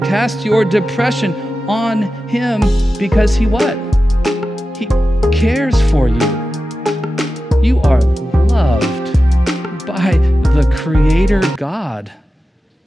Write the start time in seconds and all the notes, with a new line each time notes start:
0.01 C#3 C4 A#4
0.51 C#3 C4 A#4
0.99 C#3 C4 A#4
2.62 F1 F3 C4 G#4, closed hi-hat, crash
2.79 closed hi-hat
2.95 closed hi-hat
3.12 G#1 F3 C4 G#4 A#4
3.27 closed hi-hat
3.60 F3 C4 G#4, snare, closed hi-hat
3.93 F1, closed hi-hat
4.10 closed hi-hat
4.25 G#4, snare, closed hi-hat
4.43 cross-stick
4.58 closed hi-hat
4.75 closed hi-hat
4.90 F1 F3 C4 G#4 C5, closed hi-hat
5.23 D#2 D#3 A#3 G#4, closed hi-hat
5.40 closed hi-hat
5.56 closed hi-hat
5.72 G#1 D#3 A#3 G#4 A#4
5.88 closed hi-hat
6.21 D#3 A#3 G#4, snare, closed hi-hat
6.54 closed hi-hat
6.71 closed hi-hat
6.86 G#4, snare, closed hi-hat
7.04 cross-stick
7.19 snare, closed hi-hat
7.36 closed hi-hat
7.51 C2 A#4, closed hi-hat
7.84 C2 F3 C4 G4, closed hi-hat
8.01 closed hi-hat
8.16 closed hi-hat
8.34 C#2 F3 C4 G4
8.49 closed hi-hat
8.81 F3 C4 G4, snare, closed hi-hat
9.14 C2, closed hi-hat
9.32 closed hi-hat
9.47 snare, closed hi-hat
9.65 cross-stick
9.80 closed hi-hat
9.97 closed hi-hat
10.12 C2 F3 C4 G4, closed hi-hat
10.44 A#1 C#3 C4 A#4, closed hi-hat
10.62 closed hi-hat
10.77 closed hi-hat
10.94 F1 C#3 C4 A#4
11.10 closed hi-hat
11.28 closed hi-hat
11.42 C#3 C4 A#4, snare, closed hi-hat